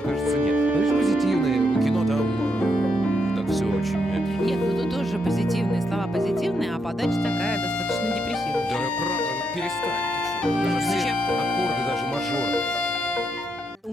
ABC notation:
X:1
M:4/4
L:1/16
Q:1/4=70
K:Bb
V:1 name="Synth pluck"
D A c D A A D z D A A D c c D z | E B e E B B E z E B B E e e E z | B d f z B f d B b d B d f B b f | B d f z B f d B b d B d f B b f |]
V:2 name="Violin"
A4 F2 G2 A2 F2 G2 F2 | E12- E2 z2 | f6 g2 b4 a4 | g8 f8 |]
V:3 name="Cello"
D6 C2 A,4 G,4 | G,4 F,8- F,2 z2 | z8 D2 E2 F4 | G2 F6 D2 F6 |]
V:4 name="Upright piano"
D,,4 [CFA]4 A,,4 [CFA]4 | E,,4 [B,FG]4 B,,4 [B,FG]4 | B,,,4 [B,cd]12 | B,,,4 [B,Dc]12 |]